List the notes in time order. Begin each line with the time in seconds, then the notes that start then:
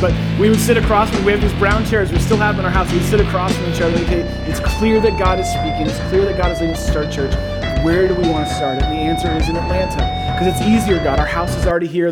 0.08 A1 A2 E3 A3, kick
0.27 snare
0.54 ride bell
0.82 B0 B1 F#2 B2, kick
1.12 snare, ride bell
1.41 E1 E2 B2 E3, kick
1.71 kick, ride bell
1.85 B0 B1 F#2
2.15 F1 F2 C3 F3, kick
2.30 snare, ride bell
2.73 D1 D2 A2, kick
2.77 snare
2.87 F#1 F#2 C#3 F#3, ride bell
3.17 A1 A2 E3 A3, kick
3.48 B4, snare, ride bell
3.76 B0 B1 F#2 B2
3.80 snare
3.95 snare
4.07 B0 D5, kick, floor tom
4.52 floor tom
4.66 D1 A5, kick
4.81 floor tom
4.96 floor tom
5.25 F1 F5, kick, floor tom
5.55 floor tom, mid tom
5.83 A1 D5
5.87 snare
6.00 floor tom
6.12 B0, floor tom
6.43 E5, kick, floor tom
6.57 B0
6.75 D5
6.87 A1, kick, floor tom
7.03 D5
7.18 floor tom
7.32 F#1, kick, floor tom
7.62 E5, floor tom
7.76 E1, kick
7.89 B0, floor tom, mid tom
7.93 D5
8.04 B0
8.23 F#5, snare
8.36 floor tom
8.50 floor tom
8.80 B0 F#5, kick, floor tom
9.26 floor tom
9.40 D1 A5, kick
9.55 floor tom
9.69 floor tom
9.99 F1 F#5, kick, floor tom
10.28 floor tom, mid tom
10.57 A1, snare
10.73 floor tom
10.87 B0 E5, floor tom
11.18 D5, kick, floor tom
11.32 B0
11.48 mid tom
11.62 A1, kick, floor tom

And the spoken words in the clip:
But we would sit across from. We have these brown chairs. We still have them in our house. We'd sit across from each other. And we, it's clear that God is speaking. It's clear that God is leading us to start a church. Where do we want to start it? And the answer is in Atlanta because it's easier. God, our house is already here.